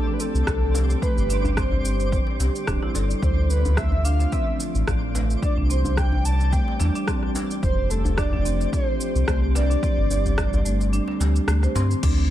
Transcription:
Already playing: ambient pad F3 A3 C4 G4, synth texture C4 D5, soft synth lead A4
0.06 marimba D4, djembe tone
0.14 soft synth lead B4
0.20 marimba C4, soft synth lead A4, cabasa
0.35 analog synth bass C2, cabasa
0.47 analog synth bass C2, kick, cross-stick, cabasa
0.74 djembe slap, djembe tone, cabasa
0.90 cabasa
1.02 ambient pad D3 G3, marimba A3, soft synth lead B4, kick, cabasa
1.17 analog synth bass G1, djembe tone, cabasa
1.29 marimba D4, djembe tone, cabasa
1.45 marimba D4, djembe bass, cabasa
1.57 marimba C4, soft synth lead C5, kick, cross-stick, djembe slap, cabasa
1.72 djembe bass
1.85 cabasa
1.99 djembe slap, cabasa
2.12 kick, cabasa
2.27 djembe slap
2.40 analog synth bass C2, marimba G4, djembe slap, djembe tone, cabasa
2.55 cabasa
2.67 analog synth bass D1, marimba D4, kick, cross-stick, cabasa
2.82 marimba E4, cross-stick, djembe tone
2.94 analog synth bass G1, marimba A4, djembe slap, djembe tone, cabasa
3.10 cabasa
3.22 analog synth bass D2, ambient pad F3 A3 F4, soft synth lead C5, kick, cabasa
3.37 djembe tone
3.50 soft synth lead B4, cabasa
3.65 djembe bass, cabasa
3.77 marimba A3, soft synth lead E5, kick, cross-stick, djembe slap, cabasa
3.92 djembe bass
4.05 marimba D4, soft synth lead F5, cabasa
4.20 marimba D4, djembe slap, cabasa
4.32 marimba C4, soft synth lead E5, kick, cabasa
4.47 djembe tone
4.60 cabasa
4.75 analog synth bass A1, cabasa
4.88 analog synth bass A1, kick, cross-stick, cabasa
5.15 marimba A3, djembe slap, djembe tone, cabasa
5.30 cabasa
5.42 ambient pad E3 G3 C4 G4, marimba D4, soft synth lead D5, kick, cabasa
5.57 analog synth bass C2, marimba D4, djembe tone
5.69 marimba C4, soft synth lead C5, djembe tone, cabasa
5.85 djembe bass, cabasa
5.97 soft synth lead G5, kick, cross-stick, djembe slap, cabasa
6.13 djembe bass
6.25 soft synth lead A5, cabasa
6.40 djembe slap, cabasa
6.52 marimba A3, soft synth lead G5, kick, cabasa
6.68 djembe slap
6.80 analog synth bass E2, marimba D4, djembe slap, djembe tone, cabasa
6.95 marimba D4, cabasa
7.08 marimba C4, kick, cross-stick, cabasa
7.23 cross-stick, djembe tone
7.35 djembe slap, djembe tone, cabasa
7.51 cabasa
7.63 analog synth bass F1, ambient pad F3 A3, soft synth lead C5, kick, cabasa
7.78 djembe tone
7.90 marimba A3, soft synth lead A4, cabasa
8.05 djembe bass, cabasa
8.18 marimba D4, soft synth lead D5, kick, cross-stick, djembe slap, cabasa
8.33 marimba D4, djembe bass
8.45 marimba C4, cabasa
8.60 djembe slap, cabasa
8.73 soft synth lead C5, kick, cabasa
8.88 djembe tone
9.01 cabasa
9.15 analog synth bass C2, cabasa
9.27 analog synth bass C2, marimba A3, soft synth lead C5, kick, cross-stick, cabasa
9.55 marimba D4, soft synth lead D5, djembe slap, djembe tone, cabasa
9.70 marimba D4, cabasa
9.83 ambient pad D3 G3, marimba C4, kick, cabasa
9.98 analog synth bass G1, djembe tone
10.11 djembe tone, cabasa
10.26 djembe bass, cabasa
10.38 kick, cross-stick, djembe slap, cabasa
10.53 djembe bass, cabasa
10.65 marimba A3, cabasa
10.80 djembe slap, cabasa
10.93 marimba D4, cabasa
11.08 marimba D4, djembe slap
11.20 analog synth bass D2, marimba G4, djembe slap, djembe tone, cabasa
11.36 cabasa
11.48 analog synth bass D2, marimba A3, cross-stick, cabasa
11.63 marimba C5, cross-stick, djembe tone, cabasa
11.75 analog synth bass G2, marimba C4, djembe slap, djembe tone, cabasa
11.91 cabasa
12.03 analog synth bass D2, ambient pad D3 F3 A3 F4, marimba D4, kick, closed hi-hat, crash, cabasa
12.18 marimba D4, djembe tone

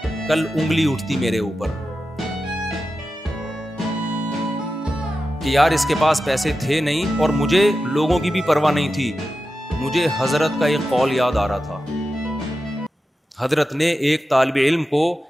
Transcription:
0.03 upright bass A1, steel-string acoustic guitar A2, pedal steel guitar A4 D5 F#5, fiddle E5, kick, closed hi-hat
0.25 pedal steel guitar C#5
0.31 pedal steel guitar E5
0.57 steel-string acoustic guitar G2, fiddle E5, snare, closed hi-hat
1.11 steel-string acoustic guitar F#2, snare, closed hi-hat
1.64 upright bass E1, steel-string acoustic guitar E2, pedal steel guitar A4 C#5 E5, kick, closed hi-hat
1.84 pedal steel guitar G#4
1.91 pedal steel guitar B4
2.19 steel-string acoustic guitar F#2, fiddle F#5, snare, closed hi-hat
2.45 fiddle G#5
2.71 steel-string acoustic guitar G#2, fiddle E5, snare, closed hi-hat
2.99 fiddle D5
3.25 upright bass A1, steel-string acoustic guitar A2, pedal steel guitar G#4 B4 E5, fiddle C#5, kick, closed hi-hat
3.45 pedal steel guitar A4
3.52 pedal steel guitar C#5
3.78 steel-string acoustic guitar E3 A3 C#4 E4, harmonica B4, snare, closed hi-hat
4.31 steel-string acoustic guitar E3 A3 C#4 E4, snare, closed hi-hat
4.59 steel-string acoustic guitar C#4 E4, harmonica A4
4.84 upright bass D2, steel-string acoustic guitar D3, harmonica A4, pedal steel guitar A4 C#5, kick, closed hi-hat
4.89 pedal steel guitar E5
5.08 pedal steel guitar D5
5.14 pedal steel guitar F#5
5.40 upright bass C#2, steel-string acoustic guitar C#3, fiddle A5, snare, closed hi-hat
5.68 fiddle B5
5.95 upright bass B1, steel-string acoustic guitar G2, fiddle G5, snare
6.24 fiddle F#5
6.48 upright bass A1, steel-string acoustic guitar A2, pedal steel guitar A4 C#5 F#5, fiddle E5, kick, closed hi-hat
6.75 pedal steel guitar E5
7.02 upright bass B1, steel-string acoustic guitar E3 A3 C#4 E4, harmonica E5, snare, closed hi-hat
7.30 steel-string acoustic guitar C#4 E4
7.55 upright bass A1, steel-string acoustic guitar E3 A3 C#4 E4, harmonica B4, snare, closed hi-hat
8.10 upright bass G#1, steel-string acoustic guitar G#3, pedal steel guitar A4 C#5 E5, harmonica E5, kick, closed hi-hat
8.31 pedal steel guitar G#4
8.36 pedal steel guitar B4, harmonica E5
8.64 steel-string acoustic guitar F#2, fiddle E5, snare, closed hi-hat
9.18 steel-string acoustic guitar B2, fiddle G#5, snare, closed hi-hat
9.45 fiddle A5
9.70 upright bass A1, steel-string acoustic guitar A2, pedal steel guitar G#4 B4 E5, kick, closed hi-hat
9.90 pedal steel guitar A4
9.97 pedal steel guitar C#5
10.25 steel-string acoustic guitar E3 A3 C#4 E4, harmonica F#4, snare
10.38 harmonica A4
10.52 steel-string acoustic guitar C#4 E4, harmonica B4
10.61 snare
10.78 steel-string acoustic guitar E3 A3 C#4 E4, harmonica A4, snare
10.97 snare
11.05 steel-string acoustic guitar C#4 E4
11.14 snare
11.31 upright bass D2, steel-string acoustic guitar D3, pedal steel guitar A4 C#5 F#5, kick, ride
11.52 pedal steel guitar D5
11.86 steel-string acoustic guitar D3 A3 D4 F#4, ride
12.12 steel-string acoustic guitar D4 F#4, fiddle E5
12.25 fiddle B4
12.38 steel-string acoustic guitar D3 A3 D4 F#4, fiddle D5, snare, ride
12.52 fiddle E5
12.64 fiddle E5
12.79 fiddle B4

